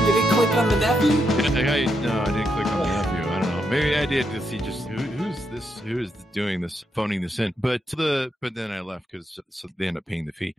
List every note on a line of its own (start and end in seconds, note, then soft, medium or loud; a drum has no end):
0.00 0.12 A2 medium
0.00 0.12 E3 medium
0.00 0.12 A3 medium
0.00 0.12 C#4 medium
0.00 0.11 E4 medium
0.00 0.53 C#5 loud
0.00 0.70 C#5 medium
0.00 0.69 E5 medium
0.00 1.47 A5 medium
0.00 0.68 E6 medium
0.11 0.30 A3 soft
0.11 0.31 C#4 medium
0.11 0.31 E4 medium
0.11 0.31 A4 medium
0.11 ride medium
0.22 0.30 A1 loud
0.31 0.48 A1 loud
0.31 0.51 A2 medium
0.31 0.51 E3 medium
0.31 0.51 A3 medium
0.31 0.50 C#4 medium
0.31 0.49 E4 loud
0.31 0.48 A4 loud
0.31 snare loud
0.31 ride medium
0.31 tambourine medium
0.49 0.67 A1 loud
0.49 0.69 A3 soft
0.49 0.70 C#4 medium
0.49 0.70 E4 medium
0.49 0.70 A4 medium
0.49 1.10 B4 loud
0.49 ride medium
0.49 tambourine medium
0.69 0.86 E1 loud
0.69 0.89 E3 soft
0.69 0.90 A3 medium
0.69 0.89 E4 medium
0.69 1.46 B4 medium
0.69 0.87 B4 medium
0.69 1.47 E5 medium
0.69 1.47 E6 medium
0.69 kick loud
0.69 snare medium
0.69 tambourine medium
0.80 snare medium
0.89 1.05 F#1 medium
0.89 1.08 A3 soft
0.89 1.00 D4 medium
0.89 1.09 E4 soft
0.89 1.09 B4 medium
0.89 tambourine medium
1.00 1.29 E4 soft
1.00 snare medium
1.08 1.25 E1 loud
1.08 1.28 E3 medium
1.08 1.29 A3 medium
1.08 1.28 E4 medium
1.08 1.26 B4 medium
1.08 snare medium
1.08 tambourine loud
1.27 1.44 E1 loud
1.27 1.47 A3 soft
1.27 1.39 D4 medium
1.27 1.47 E4 medium
1.27 1.47 B4 medium
1.27 snare loud
1.27 tambourine soft
1.38 1.52 E4 medium
1.38 snare loud
1.47 1.64 C#2 medium
1.47 1.67 C#3 medium
1.47 1.67 E3 medium
1.47 1.67 C#4 medium
1.47 1.66 E4 medium
1.47 1.65 G#4 medium
1.47 kick loud
1.47 closed hi-hat medium
1.66 1.83 C#2 medium
1.66 1.85 C#4 soft
1.66 1.86 E4 medium
1.66 1.86 G#4 medium
1.66 closed hi-hat medium
1.85 2.02 C#2 loud
1.85 2.05 E3 medium
1.85 2.06 C#4 medium
1.85 2.05 E4 medium
1.85 2.03 G#4 medium
1.85 snare loud
1.85 closed hi-hat medium
2.04 2.22 C#2 medium
2.04 2.24 C#4 soft
2.04 2.25 E4 soft
2.04 2.25 G#4 medium
2.04 closed hi-hat medium
2.08 2.29 A4 medium
2.24 2.42 C#2 medium
2.24 2.44 C#3 medium
2.24 2.45 E3 medium
2.24 2.45 C#4 medium
2.24 2.45 E4 medium
2.24 2.43 G#4 medium
2.24 3.07 G#4 medium
2.24 kick medium
2.24 closed hi-hat medium
2.44 2.61 C#3 medium
2.44 2.64 C#4 soft
2.44 2.65 E4 soft
2.44 2.56 F#4 medium
2.44 2.64 G#4 soft
2.44 kick medium
2.44 closed hi-hat medium
2.56 3.08 G#4 soft
2.64 2.80 C#2 medium
2.64 2.84 E3 medium
2.64 2.85 C#4 medium
2.64 2.84 E4 medium
2.64 2.82 G#4 medium
2.64 snare medium
2.64 closed hi-hat medium
2.84 3.00 E1 medium
2.84 3.03 C#4 medium
2.84 3.04 E4 medium
2.84 3.03 G#4 medium
2.84 kick medium
2.84 open hi-hat medium
3.03 3.20 F#1 loud
3.03 3.23 F#2 medium
3.03 3.23 C#3 medium
3.03 3.23 E3 medium
3.03 3.23 A3 medium
3.03 3.22 C#4 medium
3.03 3.21 F#4 medium
3.03 3.24 F#4 medium
3.03 kick loud
3.03 closed hi-hat medium
3.22 3.38 F#1 medium
3.22 3.40 E3 soft
3.22 3.40 A3 soft
3.22 3.42 C#4 soft
3.22 3.42 F#4 medium
3.22 3.42 A4 medium
3.22 closed hi-hat medium
3.41 3.58 F#1 loud
3.41 3.61 E3 medium
3.41 3.62 A3 medium
3.41 3.60 C#4 medium
3.41 3.59 F#4 medium
3.41 4.36 B4 medium
3.41 snare loud
3.41 closed hi-hat medium
3.60 3.77 F#1 medium
3.60 3.80 E3 soft
3.60 3.80 A3 soft
3.60 3.80 C#4 soft
3.60 3.81 F#4 soft
3.60 closed hi-hat medium
3.80 3.97 F#1 loud
3.80 4.00 F#2 medium
3.80 4.00 C#3 medium
3.80 4.01 E3 medium
3.80 4.01 A3 medium
3.80 4.00 C#4 medium
3.80 3.98 F#4 medium
3.80 kick medium
3.80 closed hi-hat medium
3.99 4.17 F#2 medium
3.99 4.18 E3 soft
3.99 4.19 A3 soft
3.99 4.20 C#4 soft
3.99 4.20 F#4 soft
3.99 kick medium
3.99 closed hi-hat medium
4.19 4.36 F#1 medium
4.19 4.39 E3 medium
4.19 4.39 A3 medium
4.19 4.38 C#4 medium
4.19 4.37 F#4 medium
4.19 snare medium
4.19 closed hi-hat medium
4.38 4.56 A1 medium
4.38 4.59 E3 soft
4.38 4.59 A3 medium
4.38 4.59 C#4 soft
4.38 4.59 F#4 medium
4.38 open hi-hat medium
4.59 4.75 B1 medium
4.59 4.79 B2 medium
4.59 4.79 F#3 medium
4.59 4.79 A3 medium
4.59 4.78 D4 medium
4.59 4.77 A4 medium
4.59 kick medium
4.59 closed hi-hat medium
4.78 4.95 B1 medium
4.78 4.97 A3 soft
4.78 4.98 D4 medium
4.78 4.98 A4 medium
4.78 closed hi-hat medium
4.97 5.14 B1 medium
4.97 5.17 F#3 medium
4.97 5.18 A3 medium
4.97 5.17 D4 medium
4.97 5.15 A4 medium
4.97 snare loud
4.97 closed hi-hat medium
5.17 5.34 B1 medium
5.17 5.36 A3 soft
5.17 5.36 D4 soft
5.17 5.37 A4 soft
5.17 5.60 A4 medium
5.17 closed hi-hat medium
5.36 5.53 B1 loud
5.36 5.56 B2 medium
5.36 5.56 F#3 medium
5.36 5.57 A3 medium
5.36 5.56 D4 medium
5.36 5.54 A4 medium
5.36 kick medium
5.36 closed hi-hat medium
5.56 5.73 B2 medium
5.56 5.74 A3 soft
5.56 5.75 D4 soft
5.56 5.80 G#4 medium
5.56 5.75 A4 soft
5.56 kick medium
5.56 closed hi-hat medium
5.74 5.92 B1 medium
5.74 5.94 F#3 medium
5.74 5.95 A3 medium
5.74 5.94 D4 medium
5.74 5.93 A4 medium
5.74 snare medium
5.74 closed hi-hat medium
5.79 5.97 B4 medium
5.94 6.11 G#1 medium
5.94 6.13 A3 soft
5.94 6.15 D4 soft
5.94 6.14 A4 soft
5.94 7.29 C#5 medium
5.94 kick medium
5.94 closed hi-hat medium
6.13 6.31 A1 medium
6.13 6.33 A2 medium
6.13 6.33 E3 medium
6.13 6.34 A3 medium
6.13 6.33 C#4 medium
6.13 6.32 E4 medium
6.13 6.31 A4 medium
6.13 kick loud
6.13 closed hi-hat medium
6.32 6.50 A1 medium
6.32 6.51 A3 soft
6.32 6.51 C#4 soft
6.32 6.52 E4 soft
6.32 6.53 A4 soft
6.32 closed hi-hat medium
6.52 6.70 A1 medium
6.52 6.72 A3 medium
6.52 6.72 C#4 medium
6.52 6.71 E4 medium
6.52 6.69 A4 medium
6.52 snare medium
6.52 closed hi-hat medium
6.71 6.89 A1 medium
6.71 6.91 A3 soft
6.71 6.91 C#4 soft
6.71 6.91 E4 soft
6.71 6.91 A4 medium
6.71 closed hi-hat medium
6.91 7.08 A1 medium
6.91 7.11 A2 medium
6.91 7.11 E3 medium
6.91 7.11 A3 medium
6.91 7.11 C#4 medium
6.91 7.09 E4 medium
6.91 7.08 A4 medium
6.91 kick medium
6.91 snare soft
7.02 snare soft
7.10 7.28 A2 medium
7.10 7.28 A3 soft
7.10 7.29 C#4 soft
7.10 7.31 E4 soft
7.10 7.30 A4 soft
7.21 high tom medium
7.30 7.48 A1 medium
7.30 7.50 A3 medium
7.30 7.50 C#4 medium
7.30 7.49 E4 medium
7.30 7.47 A4 medium
7.30 mid tom medium
7.49 7.67 G#1 medium
7.49 7.71 A3 soft
7.49 7.71 C#4 soft
7.49 7.70 E4 medium
7.49 7.69 A4 soft
7.49 floor tom medium
7.60 floor tom medium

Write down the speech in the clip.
You didn't click on the nephew. Yeah, I no, I didn't click on the nephew. I don't know. Maybe I did to see just who, who's this, who is doing this, phoning this in. But the but then I left because so they end up paying the fee.